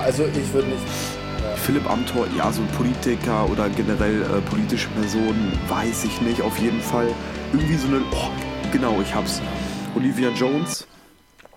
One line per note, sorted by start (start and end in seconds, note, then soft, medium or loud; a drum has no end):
0.00 0.58 G2 loud
0.00 0.59 D3 medium
0.00 0.59 G3 medium
0.00 0.59 B3 medium
0.00 0.58 D4 medium
0.07 0.33 G1 medium
0.07 0.84 D3 medium
0.07 0.85 G3 medium
0.07 0.85 B3 medium
0.07 0.84 D4 medium
0.07 0.35 G4 medium
0.07 0.34 B4 medium
0.07 ride medium
0.11 0.84 G2 medium
0.11 0.35 D4 soft
0.34 0.59 G1 medium
0.34 0.60 G3 loud
0.34 0.61 D4 medium
0.34 0.61 G4 loud
0.34 0.60 B4 loud
0.34 snare loud
0.34 ride loud
0.59 0.85 G1 medium
0.59 0.85 G2 medium
0.59 0.86 D3 medium
0.59 0.85 G3 medium
0.59 0.85 B3 medium
0.59 0.84 D4 medium
0.59 0.87 B4 medium
0.59 0.85 D5 loud
0.59 ride medium
0.64 0.87 D4 soft
0.86 1.12 G1 loud
0.86 1.36 G2 medium
0.86 1.37 D3 medium
0.86 1.12 G3 medium
0.86 1.37 G3 medium
0.86 1.38 B3 medium
0.86 1.13 D4 medium
0.86 1.38 D4 medium
0.86 1.13 G4 medium
0.86 1.11 B4 medium
0.86 1.63 E5 medium
0.86 ride medium
1.12 1.37 G1 medium
1.12 1.39 D4 soft
1.12 1.39 G4 soft
1.12 1.38 B4 medium
1.12 ride medium
1.37 1.63 F1 medium
1.37 2.40 F2 medium
1.37 2.41 C3 medium
1.37 1.64 F3 medium
1.37 2.41 F3 medium
1.37 1.65 A3 medium
1.37 2.42 A3 medium
1.37 1.65 C4 medium
1.37 2.42 C4 medium
1.37 1.65 F4 medium
1.37 1.64 A4 medium
1.37 kick loud
1.37 ride loud
1.64 1.90 F1 medium
1.64 1.90 C4 soft
1.64 1.91 F4 medium
1.64 1.91 A4 medium
1.64 1.90 E5 medium
1.64 ride medium
1.90 2.16 F1 medium
1.90 2.16 A3 soft
1.90 2.17 C4 medium
1.90 2.17 F4 medium
1.90 2.15 A4 medium
1.90 2.41 F5 medium
1.90 ride loud
2.15 2.42 E2 medium
2.15 2.42 F2 medium
2.15 2.41 C3 medium
2.15 2.41 F3 medium
2.15 2.41 A3 medium
2.15 2.40 C4 medium
2.15 2.43 C4 soft
2.15 2.43 F4 soft
2.15 2.42 A4 soft
2.15 ride medium
2.42 2.68 D2 medium
2.42 3.44 D3 medium
2.42 2.69 D3 medium
2.42 3.45 F#3 loud
2.42 2.69 A3 medium
2.42 3.46 A3 loud
2.42 2.69 D4 medium
2.42 2.70 F#4 medium
2.42 snare loud
2.42 ride loud
2.46 3.46 D4 loud
2.46 2.69 A4 medium
2.69 2.94 D2 medium
2.69 2.96 F#4 medium
2.69 2.95 A4 medium
2.69 ride medium
2.73 2.95 D4 medium
2.94 3.20 D2 loud
2.94 3.20 A3 medium
2.94 3.21 D4 medium
2.94 3.22 F#4 medium
2.94 3.21 A4 medium
2.94 ride medium
3.20 3.46 D2 medium
3.20 3.46 D3 medium
3.20 3.46 F#3 medium
3.20 3.45 A3 medium
3.20 3.44 D4 medium
3.20 3.47 A4 medium
3.20 ride medium
3.24 3.46 D4 soft
3.24 3.48 F#4 soft
3.46 3.72 G1 loud
3.46 4.74 G2 medium
3.46 4.75 D3 medium
3.46 3.72 G3 medium
3.46 4.75 G3 medium
3.46 4.76 B3 loud
3.46 3.73 D4 medium
3.46 4.75 D4 loud
3.46 3.73 G4 loud
3.46 3.73 B4 medium
3.46 kick medium
3.46 ride medium
3.72 3.97 G1 medium
3.72 3.99 G4 medium
3.72 3.99 B4 medium
3.72 ride medium
3.77 4.00 D4 medium
3.99 4.23 G1 loud
3.99 4.25 G3 medium
3.99 4.26 D4 medium
3.99 4.26 G4 medium
3.99 kick medium
3.99 ride medium
4.03 4.25 B4 medium
4.24 4.48 G1 medium
4.24 5.00 G2 medium
4.24 5.01 D3 medium
4.24 5.01 G3 medium
4.24 5.01 B3 medium
4.24 5.00 D4 medium
4.24 4.52 G4 medium
4.24 4.51 B4 medium
4.24 ride medium
4.29 4.52 D4 soft
4.49 4.74 G1 loud
4.49 4.77 G3 medium
4.49 snare loud
4.49 ride loud
4.53 4.77 D4 medium
4.53 4.78 G4 medium
4.53 4.76 B4 loud
4.75 5.00 G1 loud
4.75 5.02 G3 medium
4.75 5.01 B3 medium
4.75 5.00 D4 medium
4.75 5.03 B4 medium
4.75 ride medium
4.79 5.01 G2 medium
4.79 5.02 D3 medium
4.79 5.02 D4 medium
4.79 5.03 G4 medium
5.02 5.27 G1 medium
5.02 5.52 G2 medium
5.02 5.53 D3 medium
5.02 5.28 G3 medium
5.02 5.53 G3 medium
5.02 5.53 B3 medium
5.02 5.29 D4 medium
5.02 5.54 D4 medium
5.02 5.29 G4 medium
5.02 5.28 B4 medium
5.02 5.15 A5 medium
5.02 ride medium
5.18 5.31 G5 medium
5.28 5.53 E1 medium
5.28 5.55 G4 soft
5.28 5.55 B4 medium
5.28 5.41 E5 medium
5.28 ride medium
5.33 5.54 D4 soft
5.41 5.56 F5 medium
5.53 5.79 F1 medium
5.53 6.56 F2 medium
5.53 6.56 C3 medium
5.53 5.79 F3 medium
5.53 6.57 F3 medium
5.53 5.80 A3 medium
5.53 6.59 A3 loud
5.53 5.80 C4 medium
5.53 5.81 F4 medium
5.53 5.79 A4 medium
5.53 5.68 E5 medium
5.53 kick loud
5.53 ride medium
5.58 6.58 C4 loud
5.68 5.82 D5 loud
5.80 6.05 F1 medium
5.80 6.04 C4 soft
5.80 6.06 F4 medium
5.80 6.06 A4 medium
5.80 5.93 E5 medium
5.80 ride medium
5.94 6.07 D5 medium
6.05 6.31 F1 medium
6.05 6.31 A3 medium
6.05 6.31 C4 medium
6.05 6.32 F4 medium
6.05 6.30 A4 medium
6.05 6.22 B4 medium
6.05 ride loud
6.22 6.33 D5 medium
6.30 6.60 F1 medium
6.30 6.57 F2 medium
6.30 6.55 C3 medium
6.30 6.56 F3 medium
6.30 6.57 A3 medium
6.30 6.55 C4 medium
6.30 6.58 F4 soft
6.30 6.57 A4 medium
6.30 ride medium
6.35 6.58 C4 soft
6.35 6.48 B4 medium
6.48 6.61 A4 medium
6.57 6.81 D2 loud
6.57 7.58 D3 loud
6.57 6.83 D3 medium
6.57 7.60 F#3 medium
6.57 6.83 A3 medium
6.57 7.60 A3 loud
6.57 6.84 D4 medium
6.57 7.61 D4 loud
6.57 6.83 F#4 medium
6.57 6.81 A4 medium
6.57 snare loud
6.57 ride loud
6.61 6.84 B4 medium
6.82 7.08 D2 loud
6.82 7.10 F#4 soft
6.82 7.08 A4 medium
6.82 7.09 A4 loud
6.82 ride medium
6.87 7.08 D4 soft
7.08 7.33 D2 medium
7.08 7.34 A3 medium
7.08 7.35 D4 medium
7.08 7.33 F#4 medium
7.08 7.31 A4 medium
7.08 ride medium
7.32 7.59 D2 medium
7.32 7.59 A3 medium
7.32 7.59 D4 medium
7.32 7.60 F#4 medium
7.32 7.59 A4 medium
7.32 ride medium
7.36 7.59 D3 medium
7.36 7.60 F#3 medium
7.36 7.61 D4 medium
7.59 7.86 C2 medium
7.59 8.88 C3 medium
7.59 7.86 C3 medium
7.59 7.86 E3 medium
7.59 8.88 G3 medium
7.59 7.87 G3 medium
7.59 7.87 C4 medium
7.59 8.89 C4 medium
7.59 7.86 E4 medium
7.59 7.86 A4 medium
7.59 7.73 A#5 loud
7.59 kick medium
7.59 ride medium
7.63 8.88 E4 medium
7.73 7.86 G5 loud
7.85 8.12 C2 medium
7.85 8.10 G3 medium
7.85 8.12 C4 medium
7.85 8.13 E4 medium
7.85 8.13 A4 medium
7.85 8.00 D5 medium
7.85 ride medium
8.00 8.13 C5 medium
8.12 8.36 C2 loud
8.12 8.38 G3 medium
8.12 8.39 C4 medium
8.12 8.38 E4 medium
8.12 8.38 A4 medium
8.12 8.27 A#4 medium
8.12 kick medium
8.12 ride loud
8.27 8.39 G4 medium
8.37 8.63 C2 loud
8.37 9.15 G3 medium
8.37 9.15 C4 medium
8.37 8.62 D4 medium
8.37 9.14 E4 medium
8.37 8.65 E4 soft
8.37 8.65 A4 medium
8.37 ride medium
8.41 9.13 C3 medium
8.41 8.65 G3 soft
8.41 8.66 C4 soft
8.63 8.88 C2 medium
8.63 8.91 C3 medium
8.63 8.90 E3 medium
8.63 8.91 G3 medium
8.63 9.64 E4 loud
8.63 8.90 E4 medium
8.63 snare loud
8.63 ride loud
8.67 8.90 C4 medium
8.67 8.88 A4 medium
8.88 9.14 C2 medium
8.88 9.14 C3 medium
8.88 9.15 G3 medium
8.88 9.15 G3 soft
8.88 9.14 C4 medium
8.88 9.16 C4 soft
8.88 9.14 E4 loud
8.88 9.16 E4 soft
8.88 9.16 A4 medium
8.88 ride medium
9.14 9.38 C2 medium
9.14 9.65 C3 medium
9.14 9.42 G3 medium
9.14 9.66 G3 medium
9.14 9.42 C4 medium
9.14 9.67 C4 medium
9.14 9.42 E4 medium
9.14 snare medium
9.19 9.68 E4 medium
9.19 9.40 A4 medium
9.28 snare medium
9.39 9.65 C2 loud
9.39 9.67 A4 medium
9.39 snare medium
9.43 9.69 G3 soft
9.43 9.69 C4 medium
9.43 9.68 E4 medium
9.54 snare medium
9.67 10.18 G2 medium
9.67 10.18 D3 medium
9.67 10.19 G3 loud
9.67 10.19 B3 loud
9.67 10.20 D4 loud
9.67 10.20 G4 loud
10.18 10.44 G2 medium
10.18 10.43 D3 medium
10.18 10.45 G3 medium
10.18 10.45 B3 medium
10.18 10.46 D4 medium
10.18 10.46 G4 medium
10.23 10.47 B4 medium
10.44 10.69 G2 medium
10.44 10.70 D3 medium
10.44 10.71 G3 medium
10.44 10.70 B3 loud
10.44 10.71 D4 loud
10.44 10.72 G4 medium
10.44 10.74 D5 loud
10.70 10.74 G2 loud
10.70 10.74 D3 loud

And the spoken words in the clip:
also ich würde nicht. Ja. Philipp Amthor, ja, so Politiker oder generell äh, politische Personen, weiß ich nicht. Auf jeden Fall irgendwie so eine. Oh, genau, ich hab's. Olivia Jones,